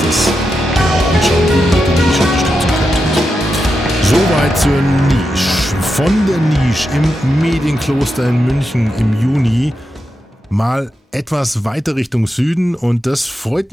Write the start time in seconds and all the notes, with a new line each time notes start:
Already playing: C#4 D#4 F#4
0.03 D#2 A#2 D#3, ride
0.16 D#1, snare
0.27 D#2 A#2 D#3, snare, ride, tambourine
0.51 D#1 A#2 D#3, ride, tambourine
0.75 F#1 F#2 C#3 F#3 A#3 C#4 F#4, kick, crash, tambourine
0.99 C#3 F#3, kick, ride, tambourine
1.12 D#1 G#4, snare
1.23 F#2 C#3 F#3, snare, ride, tambourine
1.48 C#2 C#3 F#3 A#4, ride, tambourine
1.72 F#1 F#2 C#3 F#3 C#5, kick, ride, tambourine
1.96 F#2 C#3 F#3 A#4, ride, tambourine
2.08 C#2, snare
2.20 F#2 C#3 F#3 F#4, snare, ride, tambourine
2.44 D#1 C#3 F#3 F4, ride, tambourine
2.68 G#1 G#2 D#3 G#3 C4 D#4 G#4, kick, ride, tambourine
2.92 D#3 G#3, kick, ride, tambourine
3.04 D#2, snare
3.16 G#2 D#3 G#3, snare, ride, tambourine
3.40 G#1 D#3 G#3, ride, tambourine
3.64 D#1 D#2 A#2 D#3 A#3 D#4 F#4, kick, ride, tambourine
3.88 A#1 D#2 A#2 D#3, ride, tambourine
4.02 snare
4.11 G#1 D#2 A#2 D#3, snare, tambourine
4.36 F#1 A#2 D#3, mid tom, tambourine
4.51 floor tom
4.61 F#1 F#2 C#3 F#3 A#3 C#4 F#4, kick, floor tom
4.86 F#1 C#3 F#3
4.99 floor tom
5.10 F#2 C#3 F#3, kick
5.34 F#2 C#3 F#3
5.47 floor tom
5.58 F#2 C#3 F#3, kick, mid tom
5.70 D#1
5.83 F#2 C#3 F#3, floor tom
6.06 F#2 C#3 F#3, kick, snare, mid tom
6.19 floor tom
6.30 C#3 F#3, mid tom
6.43 mid tom
6.55 D#1 D#2 A#2 D#3 D#4, kick, floor tom
6.79 D#1 A#2 D#3
6.92 floor tom
7.03 D#2 A#2 D#3, kick, snare
7.28 D#2 A#2 D#3
7.41 floor tom
7.51 D#2 A#2 D#3, kick, mid tom
7.64 C#2
7.76 D#2 A#2 D#3, floor tom
8.01 D#2 A#2 D#3, kick, snare
8.14 floor tom
8.25 A#2 D#3, mid tom
8.49 F#1 F#2 C#3 F#3 A#3, kick, floor tom
8.74 F#1 C#3 F#3
8.86 floor tom
8.98 F#2 C#3 F#3, kick
9.22 F#2 C#3 F#3
9.35 floor tom
9.47 F#2 C#3 F#3, kick, mid tom
9.59 D#1
9.71 F#2 C#3 F#3, floor tom
9.95 F#2 C#3 F#3, kick, snare, mid tom
10.08 floor tom
10.20 C#3 F#3, mid tom
10.32 mid tom
10.43 G#1 G#2 D#3 G#3 C4 D#4 G#4, kick, floor tom
10.69 G#1 D#3 G#3
10.81 floor tom
10.93 G#2 D#3 G#3, kick, snare
11.17 G#2 D#3 G#3
11.29 floor tom
11.40 G#2 D#3 G#3, kick, snare
11.53 F1
11.65 G#2 D#3 G#3, high tom
11.90 F#1 G#2 D#3 G#3, kick, mid tom
12.03 mid tom
12.14 G#1 D#3 G#3, floor tom
12.26 floor tom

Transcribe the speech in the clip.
das genauer anschauen, wie ihr die Nische unterstützen könntet. Soweit zur Nische. Von der Nische im Medienkloster in München im Juni mal etwas weiter Richtung Süden und das freut